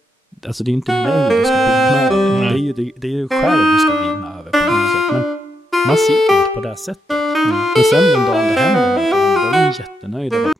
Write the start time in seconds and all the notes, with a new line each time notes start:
0.88 F#4
1.05 C#4
1.30 A#3
1.44 C4
2.10 G3
3.31 C4
3.47 D#4
3.88 D4
4.53 D4
4.68 F4
5.09 D4
5.73 F4
5.89 A4
6.29 G4
7.10 D4
7.35 D#4
7.51 F4
7.75 A4
7.92 B4
8.15 G4
8.32 E4
8.56 C4
8.74 B3
8.97 E4
9.12 G4
9.36 F4
9.52 F#4
10.32 A#3
10.46 D#4